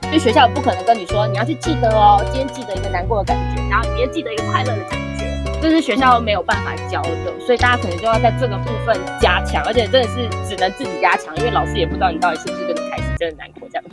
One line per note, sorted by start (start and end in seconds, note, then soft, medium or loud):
0.02 0.73 F#2 medium
0.02 0.55 F#3 medium
0.02 1.61 F#4 loud
0.02 0.28 A#4 medium
0.29 0.55 B4 medium
0.56 1.00 F#4 soft
0.56 1.00 B4 soft
0.56 0.62 C#5 medium
0.56 1.01 C#5 medium
0.64 0.71 C#5 medium
0.72 0.78 C#5 medium
0.79 0.86 C#5 medium
0.87 0.94 C#5 medium
0.95 1.02 C#5 medium
1.09 1.46 B2 medium
1.09 1.54 F#4 soft
1.09 1.54 B4 soft
1.09 1.54 C#5 soft
1.09 1.34 D5 loud
1.35 1.64 C#5 medium
1.63 2.36 B1 loud
1.63 2.18 B3 medium
1.63 2.98 A#4 loud
1.63 1.90 F#5 loud
1.91 2.17 D5 medium
2.18 2.64 B3 soft
2.18 2.64 F#4 medium
2.18 2.65 D5 medium
2.18 2.25 F#5 medium
2.27 2.34 F#5 medium
2.35 2.40 F#5 medium
2.41 2.47 F#5 soft
2.48 2.54 F#5 medium
2.55 2.60 F#5 medium
2.62 2.70 F#5 medium
2.71 3.18 F#4 soft
2.71 2.76 F#5 medium
2.75 2.99 F#1 medium
2.75 3.18 B4 soft
2.75 3.19 D5 soft
2.75 2.82 F#5 medium
2.83 2.93 F#5 medium
3.03 3.26 A#1 medium
3.27 3.99 B1 medium
3.27 3.81 B3 medium
3.27 4.34 G#4 medium
3.27 3.54 B4 medium
3.57 3.81 C#5 medium
3.83 4.26 E4 soft
3.83 4.26 G#4 soft
3.83 4.33 D5 medium
3.83 4.26 D5 medium
4.37 4.73 G#2 medium
4.37 4.81 E4 soft
4.37 4.87 F#4 medium
4.37 4.81 G#4 soft
4.37 4.81 D5 medium
4.37 4.66 E5 loud
4.66 4.90 D5 medium
4.91 5.62 C#2 medium
4.91 5.44 C#4 medium
4.91 6.52 E4 medium
4.91 5.20 C#5 loud
5.19 5.43 E5 medium
5.45 5.88 G4 soft
5.45 5.88 C#5 soft
5.45 5.52 C#5 medium
5.45 5.88 E5 medium
5.54 5.60 C#5 medium
5.62 5.68 C#5 medium
5.70 5.76 C#5 soft
5.78 5.84 C#5 medium
5.86 5.90 C#5 soft
5.91 5.97 C#5 medium
5.99 6.34 E2 medium
5.99 6.42 G4 soft
5.99 6.42 C#5 soft
5.99 6.05 C#5 medium
5.99 6.42 E5 medium
6.06 6.10 C#5 medium
6.11 6.19 C#5 medium
6.51 7.22 F#2 medium
6.51 7.05 F#3 medium
6.51 8.13 F#4 loud
6.51 6.77 A#4 loud
6.77 6.85 B4 medium
7.04 7.49 E4 medium
7.04 7.49 F#4 soft
7.04 7.50 A#4 medium
7.04 7.55 C#5 loud
7.59 7.95 F#2 loud
7.59 8.02 E4 soft
7.59 8.02 F#4 soft
7.59 8.03 A#4 medium
7.59 7.65 C#5 loud
7.66 7.72 C#5 medium
7.73 7.81 C#5 medium
7.82 7.90 C#5 medium
7.91 7.97 C#5 medium
7.98 8.05 C#5 medium
8.06 8.13 C#5 medium
8.13 8.83 B1 loud
8.13 8.65 B3 medium
8.13 8.63 E4 medium
8.13 9.45 B4 medium
8.66 8.93 D4 medium
8.66 9.10 B4 soft
8.66 9.10 C#5 soft
8.66 9.10 D5 medium
8.93 9.20 C#4 medium
8.93 9.06 F#5 medium
9.07 9.20 F#5 medium
9.20 9.56 C#2 medium
9.20 9.71 D4 medium
9.20 9.65 B4 soft
9.20 9.65 C#5 soft
9.20 9.66 D5 medium
9.20 9.47 F#5 medium
9.49 9.54 F#5 medium
9.55 9.63 F#5 medium
9.64 9.71 F#5 medium
9.73 10.46 F#2 medium
9.73 10.27 F#3 medium
9.73 11.36 F#4 medium
9.73 9.77 F#5 medium
9.79 9.85 F#5 medium
9.86 9.93 F#5 medium
10.03 10.31 D5 medium
10.29 10.73 F#4 soft
10.29 10.73 A4 soft
10.29 10.73 C#5 medium
10.29 10.56 C#5 medium
10.58 10.82 B4 medium
10.83 11.26 F#4 soft
10.83 11.27 A4 soft
10.83 11.10 A4 medium
10.83 11.27 C#5 medium
11.12 11.19 G#4 medium
11.37 12.07 D2 medium
11.37 11.89 D3 medium
11.37 12.97 F4 medium
11.37 12.15 A4 medium
11.91 12.34 F#3 medium
11.91 12.34 B3 medium
11.91 12.34 D4 medium
12.22 12.33 F5 loud
12.35 12.40 F#5 medium
12.46 12.88 F#3 medium
12.46 12.88 B3 medium
12.46 12.88 D4 soft
12.46 12.74 D5 loud
12.77 13.17 D#5 medium
12.97 13.17 C2 loud
12.97 13.17 C3 medium
12.97 13.17 D#4 loud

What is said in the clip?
因为学校不可能跟你说你要去记得哦，今天记得一个难过的感觉，然后你明天记得一个快乐的感觉，这是学校没有办法教的，所以大家可能就要在这个部分加强，而且真的是只能自己加强，因为老师也不知道你到底是不是真的开心，真的难过这样子。